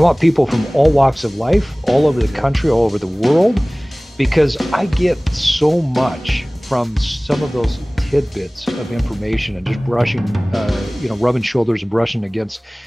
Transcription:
0, 0, Header, 1, 2, 480
1, 0, Start_track
1, 0, Tempo, 677966
1, 1812, Time_signature, 4, 2, 24, 8
1, 8876, End_track
2, 0, Start_track
2, 0, Title_t, "Drums"
2, 124, Note_on_c, 9, 46, 46
2, 195, Note_off_c, 9, 46, 0
2, 361, Note_on_c, 9, 46, 68
2, 371, Note_on_c, 9, 38, 111
2, 432, Note_off_c, 9, 46, 0
2, 441, Note_off_c, 9, 38, 0
2, 601, Note_on_c, 9, 46, 50
2, 603, Note_on_c, 9, 36, 76
2, 672, Note_off_c, 9, 46, 0
2, 674, Note_off_c, 9, 36, 0
2, 841, Note_on_c, 9, 46, 70
2, 912, Note_off_c, 9, 46, 0
2, 1083, Note_on_c, 9, 46, 55
2, 1084, Note_on_c, 9, 36, 87
2, 1154, Note_off_c, 9, 36, 0
2, 1154, Note_off_c, 9, 46, 0
2, 1321, Note_on_c, 9, 46, 62
2, 1330, Note_on_c, 9, 38, 101
2, 1392, Note_off_c, 9, 46, 0
2, 1401, Note_off_c, 9, 38, 0
2, 1563, Note_on_c, 9, 46, 57
2, 1564, Note_on_c, 9, 36, 86
2, 1634, Note_off_c, 9, 46, 0
2, 1635, Note_off_c, 9, 36, 0
2, 1803, Note_on_c, 9, 46, 75
2, 1804, Note_on_c, 9, 36, 110
2, 1874, Note_off_c, 9, 46, 0
2, 1875, Note_off_c, 9, 36, 0
2, 2046, Note_on_c, 9, 46, 52
2, 2117, Note_off_c, 9, 46, 0
2, 2286, Note_on_c, 9, 46, 77
2, 2295, Note_on_c, 9, 38, 99
2, 2357, Note_off_c, 9, 46, 0
2, 2366, Note_off_c, 9, 38, 0
2, 2526, Note_on_c, 9, 36, 74
2, 2527, Note_on_c, 9, 46, 48
2, 2597, Note_off_c, 9, 36, 0
2, 2598, Note_off_c, 9, 46, 0
2, 2770, Note_on_c, 9, 46, 77
2, 2841, Note_off_c, 9, 46, 0
2, 3008, Note_on_c, 9, 36, 78
2, 3011, Note_on_c, 9, 46, 59
2, 3078, Note_off_c, 9, 36, 0
2, 3082, Note_off_c, 9, 46, 0
2, 3248, Note_on_c, 9, 46, 78
2, 3257, Note_on_c, 9, 38, 98
2, 3319, Note_off_c, 9, 46, 0
2, 3328, Note_off_c, 9, 38, 0
2, 3489, Note_on_c, 9, 36, 92
2, 3492, Note_on_c, 9, 46, 60
2, 3560, Note_off_c, 9, 36, 0
2, 3562, Note_off_c, 9, 46, 0
2, 3726, Note_on_c, 9, 46, 72
2, 3729, Note_on_c, 9, 36, 109
2, 3797, Note_off_c, 9, 46, 0
2, 3800, Note_off_c, 9, 36, 0
2, 3972, Note_on_c, 9, 46, 50
2, 4042, Note_off_c, 9, 46, 0
2, 4211, Note_on_c, 9, 46, 72
2, 4220, Note_on_c, 9, 38, 108
2, 4282, Note_off_c, 9, 46, 0
2, 4291, Note_off_c, 9, 38, 0
2, 4451, Note_on_c, 9, 36, 74
2, 4455, Note_on_c, 9, 46, 47
2, 4522, Note_off_c, 9, 36, 0
2, 4525, Note_off_c, 9, 46, 0
2, 4694, Note_on_c, 9, 46, 70
2, 4765, Note_off_c, 9, 46, 0
2, 4931, Note_on_c, 9, 36, 84
2, 4934, Note_on_c, 9, 46, 53
2, 5002, Note_off_c, 9, 36, 0
2, 5005, Note_off_c, 9, 46, 0
2, 5175, Note_on_c, 9, 46, 66
2, 5184, Note_on_c, 9, 38, 106
2, 5246, Note_off_c, 9, 46, 0
2, 5255, Note_off_c, 9, 38, 0
2, 5409, Note_on_c, 9, 36, 91
2, 5410, Note_on_c, 9, 46, 54
2, 5480, Note_off_c, 9, 36, 0
2, 5480, Note_off_c, 9, 46, 0
2, 5649, Note_on_c, 9, 36, 104
2, 5652, Note_on_c, 9, 46, 67
2, 5720, Note_off_c, 9, 36, 0
2, 5722, Note_off_c, 9, 46, 0
2, 5889, Note_on_c, 9, 46, 48
2, 5960, Note_off_c, 9, 46, 0
2, 6133, Note_on_c, 9, 46, 72
2, 6142, Note_on_c, 9, 38, 106
2, 6204, Note_off_c, 9, 46, 0
2, 6213, Note_off_c, 9, 38, 0
2, 6366, Note_on_c, 9, 46, 50
2, 6367, Note_on_c, 9, 36, 71
2, 6437, Note_off_c, 9, 46, 0
2, 6438, Note_off_c, 9, 36, 0
2, 6605, Note_on_c, 9, 36, 62
2, 6676, Note_off_c, 9, 36, 0
2, 6840, Note_on_c, 9, 47, 67
2, 6911, Note_off_c, 9, 47, 0
2, 7084, Note_on_c, 9, 45, 82
2, 7155, Note_off_c, 9, 45, 0
2, 7205, Note_on_c, 9, 45, 73
2, 7276, Note_off_c, 9, 45, 0
2, 7326, Note_on_c, 9, 43, 110
2, 7396, Note_off_c, 9, 43, 0
2, 7458, Note_on_c, 9, 38, 87
2, 7529, Note_off_c, 9, 38, 0
2, 7566, Note_on_c, 9, 36, 92
2, 7568, Note_on_c, 9, 46, 83
2, 7577, Note_on_c, 9, 38, 96
2, 7637, Note_off_c, 9, 36, 0
2, 7639, Note_off_c, 9, 46, 0
2, 7648, Note_off_c, 9, 38, 0
2, 8876, End_track
0, 0, End_of_file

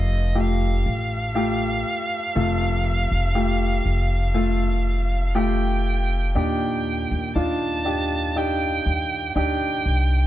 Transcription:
0, 0, Header, 1, 4, 480
1, 0, Start_track
1, 0, Tempo, 1000000
1, 1132, Time_signature, 4, 2, 24, 8
1, 4928, End_track
2, 0, Start_track
2, 0, Title_t, "Violin"
2, 0, Program_c, 0, 40
2, 0, Note_on_c, 0, 75, 83
2, 193, Note_on_c, 0, 77, 79
2, 201, Note_off_c, 0, 75, 0
2, 2572, Note_off_c, 0, 77, 0
2, 2575, Note_on_c, 0, 79, 74
2, 3034, Note_off_c, 0, 79, 0
2, 3058, Note_on_c, 0, 79, 65
2, 3516, Note_off_c, 0, 79, 0
2, 3535, Note_on_c, 0, 81, 82
2, 4017, Note_on_c, 0, 79, 84
2, 4025, Note_off_c, 0, 81, 0
2, 4493, Note_off_c, 0, 79, 0
2, 4495, Note_on_c, 0, 79, 90
2, 4928, Note_off_c, 0, 79, 0
2, 4928, End_track
3, 0, Start_track
3, 0, Title_t, "Grand piano"
3, 0, Program_c, 1, 0
3, 0, Control_c, 1, 64, 127
3, 0, Note_on_c, 1, 48, 49
3, 0, Note_on_c, 1, 57, 54
3, 0, Note_on_c, 1, 65, 53
3, 0, Note_on_c, 1, 67, 60
3, 0, Note_on_c, 1, 69, 65
3, 147, Note_off_c, 1, 57, 0
3, 147, Note_off_c, 1, 65, 0
3, 148, Note_off_c, 1, 69, 0
3, 169, Note_on_c, 1, 57, 56
3, 169, Note_on_c, 1, 65, 52
3, 170, Note_off_c, 1, 67, 0
3, 170, Note_on_c, 1, 67, 63
3, 627, Note_off_c, 1, 57, 0
3, 627, Note_off_c, 1, 65, 0
3, 627, Note_off_c, 1, 67, 0
3, 647, Note_on_c, 1, 57, 61
3, 649, Note_on_c, 1, 65, 59
3, 651, Note_on_c, 1, 67, 71
3, 1106, Note_off_c, 1, 57, 0
3, 1106, Note_off_c, 1, 65, 0
3, 1108, Note_off_c, 1, 67, 0
3, 1130, Note_on_c, 1, 57, 64
3, 1131, Note_on_c, 1, 65, 57
3, 1132, Note_off_c, 1, 48, 0
3, 1132, Note_on_c, 1, 48, 53
3, 1133, Note_on_c, 1, 69, 65
3, 1587, Note_off_c, 1, 57, 0
3, 1588, Note_off_c, 1, 65, 0
3, 1589, Note_off_c, 1, 69, 0
3, 1608, Note_on_c, 1, 57, 64
3, 1608, Note_on_c, 1, 67, 68
3, 1609, Note_on_c, 1, 65, 55
3, 1833, Note_off_c, 1, 48, 0
3, 2066, Note_off_c, 1, 57, 0
3, 2066, Note_off_c, 1, 67, 0
3, 2067, Note_off_c, 1, 65, 0
3, 2084, Note_on_c, 1, 57, 65
3, 2087, Note_on_c, 1, 65, 62
3, 2087, Note_on_c, 1, 69, 68
3, 2544, Note_off_c, 1, 57, 0
3, 2546, Note_off_c, 1, 65, 0
3, 2546, Note_off_c, 1, 69, 0
3, 2567, Note_on_c, 1, 57, 72
3, 2568, Note_on_c, 1, 65, 63
3, 2570, Note_on_c, 1, 67, 80
3, 3026, Note_off_c, 1, 57, 0
3, 3026, Note_off_c, 1, 65, 0
3, 3027, Note_off_c, 1, 67, 0
3, 3049, Note_on_c, 1, 62, 67
3, 3050, Note_on_c, 1, 63, 64
3, 3052, Note_on_c, 1, 46, 47
3, 3052, Note_on_c, 1, 67, 75
3, 3059, Control_c, 1, 64, 0
3, 3141, Control_c, 1, 64, 127
3, 3507, Note_off_c, 1, 62, 0
3, 3507, Note_off_c, 1, 63, 0
3, 3508, Note_off_c, 1, 67, 0
3, 3531, Note_on_c, 1, 62, 61
3, 3531, Note_on_c, 1, 63, 55
3, 3533, Note_on_c, 1, 65, 61
3, 3753, Note_off_c, 1, 46, 0
3, 3759, Note_off_c, 1, 62, 0
3, 3760, Note_off_c, 1, 63, 0
3, 3761, Note_off_c, 1, 65, 0
3, 3767, Note_on_c, 1, 62, 58
3, 3771, Note_on_c, 1, 63, 52
3, 3771, Note_on_c, 1, 67, 66
3, 3998, Note_off_c, 1, 62, 0
3, 4000, Note_off_c, 1, 63, 0
3, 4000, Note_off_c, 1, 67, 0
3, 4012, Note_on_c, 1, 62, 61
3, 4013, Note_on_c, 1, 63, 57
3, 4016, Note_on_c, 1, 67, 65
3, 4468, Note_off_c, 1, 62, 0
3, 4469, Note_off_c, 1, 63, 0
3, 4470, Note_off_c, 1, 67, 0
3, 4491, Note_on_c, 1, 62, 60
3, 4494, Note_on_c, 1, 63, 57
3, 4495, Note_on_c, 1, 67, 72
3, 4928, Note_off_c, 1, 62, 0
3, 4928, Note_off_c, 1, 63, 0
3, 4928, Note_off_c, 1, 67, 0
3, 4928, End_track
4, 0, Start_track
4, 0, Title_t, "Upright bass"
4, 0, Program_c, 2, 32
4, 0, Note_on_c, 2, 29, 90
4, 395, Note_off_c, 2, 29, 0
4, 413, Note_on_c, 2, 33, 81
4, 873, Note_off_c, 2, 33, 0
4, 1133, Note_on_c, 2, 29, 81
4, 1474, Note_off_c, 2, 29, 0
4, 1496, Note_on_c, 2, 29, 69
4, 1835, Note_off_c, 2, 29, 0
4, 1851, Note_on_c, 2, 29, 80
4, 3032, Note_off_c, 2, 29, 0
4, 3051, Note_on_c, 2, 39, 84
4, 3392, Note_off_c, 2, 39, 0
4, 3414, Note_on_c, 2, 39, 77
4, 3525, Note_off_c, 2, 39, 0
4, 3531, Note_on_c, 2, 39, 76
4, 4232, Note_off_c, 2, 39, 0
4, 4253, Note_on_c, 2, 39, 73
4, 4476, Note_off_c, 2, 39, 0
4, 4491, Note_on_c, 2, 38, 76
4, 4715, Note_off_c, 2, 38, 0
4, 4731, Note_on_c, 2, 36, 72
4, 4928, Note_off_c, 2, 36, 0
4, 4928, End_track
0, 0, End_of_file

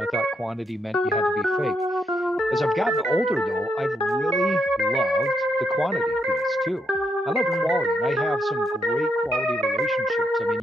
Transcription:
0, 0, Header, 1, 2, 480
1, 0, Start_track
1, 0, Tempo, 481928
1, 595, Time_signature, 4, 2, 24, 8
1, 10558, End_track
2, 0, Start_track
2, 0, Title_t, "Tonewheel organ"
2, 0, Program_c, 0, 16
2, 140, Note_on_c, 0, 73, 84
2, 327, Note_off_c, 0, 73, 0
2, 938, Note_on_c, 0, 66, 86
2, 1081, Note_off_c, 0, 66, 0
2, 1112, Note_on_c, 0, 68, 100
2, 1408, Note_off_c, 0, 68, 0
2, 1437, Note_on_c, 0, 66, 79
2, 2015, Note_off_c, 0, 66, 0
2, 2075, Note_on_c, 0, 65, 72
2, 2370, Note_off_c, 0, 65, 0
2, 2382, Note_on_c, 0, 69, 84
2, 2818, Note_off_c, 0, 69, 0
2, 2855, Note_on_c, 0, 69, 97
2, 2999, Note_off_c, 0, 69, 0
2, 3036, Note_on_c, 0, 71, 100
2, 3331, Note_off_c, 0, 71, 0
2, 3350, Note_on_c, 0, 69, 82
2, 3932, Note_off_c, 0, 69, 0
2, 3990, Note_on_c, 0, 68, 70
2, 4288, Note_off_c, 0, 68, 0
2, 4305, Note_on_c, 0, 73, 101
2, 4740, Note_off_c, 0, 73, 0
2, 4775, Note_on_c, 0, 72, 93
2, 4920, Note_off_c, 0, 72, 0
2, 4928, Note_on_c, 0, 73, 98
2, 5237, Note_off_c, 0, 73, 0
2, 5238, Note_on_c, 0, 72, 90
2, 5836, Note_off_c, 0, 72, 0
2, 5897, Note_on_c, 0, 70, 79
2, 6202, Note_off_c, 0, 70, 0
2, 6215, Note_on_c, 0, 72, 84
2, 6655, Note_off_c, 0, 72, 0
2, 6862, Note_on_c, 0, 67, 70
2, 7297, Note_off_c, 0, 67, 0
2, 7330, Note_on_c, 0, 72, 90
2, 7638, Note_off_c, 0, 72, 0
2, 7662, Note_on_c, 0, 71, 92
2, 7803, Note_off_c, 0, 71, 0
2, 7813, Note_on_c, 0, 70, 89
2, 8119, Note_off_c, 0, 70, 0
2, 8134, Note_on_c, 0, 68, 85
2, 8724, Note_off_c, 0, 68, 0
2, 8790, Note_on_c, 0, 70, 88
2, 9220, Note_off_c, 0, 70, 0
2, 9279, Note_on_c, 0, 75, 92
2, 9572, Note_off_c, 0, 75, 0
2, 9592, Note_on_c, 0, 73, 89
2, 9728, Note_off_c, 0, 73, 0
2, 9746, Note_on_c, 0, 72, 91
2, 10045, Note_off_c, 0, 72, 0
2, 10058, Note_on_c, 0, 70, 87
2, 10558, Note_off_c, 0, 70, 0
2, 10558, End_track
0, 0, End_of_file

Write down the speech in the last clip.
I thought quantity meant you had to be fake. As I've gotten older, though, I've really loved the quantity piece too. I love mm. quality, and I have some great quality relationships. I mean,